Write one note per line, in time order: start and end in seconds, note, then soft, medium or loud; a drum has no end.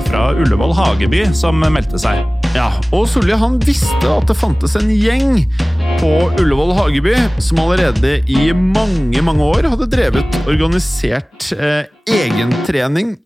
0.00 1.98 G#3 medium
0.00 1.99 C4 medium
0.00 2.00 C#4 medium
0.00 2.00 F4 medium
0.06 0.47 A#1 loud
0.06 kick loud
0.06 closed hi-hat medium
0.45 1.60 C#2 medium
0.45 kick medium
0.45 closed hi-hat medium
0.85 snare loud
0.85 closed hi-hat medium
1.06 kick medium
1.25 closed hi-hat medium
1.64 1.99 F1 loud
1.64 kick loud
1.64 closed hi-hat medium
2.03 3.19 A#1 loud
2.03 2.18 G#3 medium
2.03 2.19 C4 medium
2.03 2.19 C#4 medium
2.03 2.19 F4 loud
2.03 closed hi-hat medium
2.43 snare loud
2.43 open hi-hat medium
2.64 closed hi-hat soft
2.82 closed hi-hat medium
3.05 snare soft
3.22 3.63 A#1 loud
3.22 kick loud
3.22 closed hi-hat medium
3.61 4.76 C#2 medium
3.61 kick medium
3.61 closed hi-hat medium
3.82 4.04 G#3 medium
3.82 4.05 C4 medium
3.82 4.05 C#4 medium
3.82 4.05 A#4 loud
3.82 kick medium
4.01 snare loud
4.01 closed hi-hat medium
4.22 kick medium
4.41 closed hi-hat medium
4.80 5.61 A#1 medium
4.80 closed hi-hat medium
5.01 closed hi-hat soft
5.20 closed hi-hat medium
5.59 6.34 D#2 medium
5.59 snare loud
5.59 closed hi-hat medium
5.80 6.36 G#3 medium
5.80 6.36 C4 medium
5.80 6.36 C#4 medium
5.80 6.37 F4 medium
5.99 closed hi-hat medium
6.20 snare soft
6.38 6.79 F1 medium
6.38 kick loud
6.38 closed hi-hat medium
6.77 7.92 A1 medium
6.77 kick medium
6.77 closed hi-hat medium
7.17 snare loud
7.17 closed hi-hat medium
7.38 kick medium
7.56 snare medium
7.56 closed hi-hat medium
7.77 snare loud
7.77 closed hi-hat medium
7.96 8.31 C2 loud
7.96 kick loud
7.96 closed hi-hat medium
8.34 9.50 F1 loud
8.34 8.50 A3 loud
8.34 8.50 C4 medium
8.34 8.51 D#4 medium
8.34 8.51 F#4 medium
8.34 closed hi-hat medium
8.75 snare loud
8.75 open hi-hat medium
8.96 closed hi-hat soft
9.14 snare medium
9.14 closed hi-hat medium
9.35 kick medium
9.54 9.94 D#1 loud
9.54 kick loud
9.54 closed hi-hat medium
9.93 11.08 F#1 medium
9.93 kick loud
9.93 closed hi-hat medium
10.14 10.36 G#3 medium
10.14 10.36 C#4 medium
10.14 10.36 F4 medium
10.14 10.37 F#4 loud
10.14 kick medium
10.33 snare loud
10.33 closed hi-hat medium
10.53 kick medium
10.72 closed hi-hat medium
12.11 12.67 G#3 medium
12.11 12.67 C#4 medium
12.11 12.67 F4 medium
12.11 12.67 F#4 loud
12.11 snare medium
12.30 snare medium
12.51 snare medium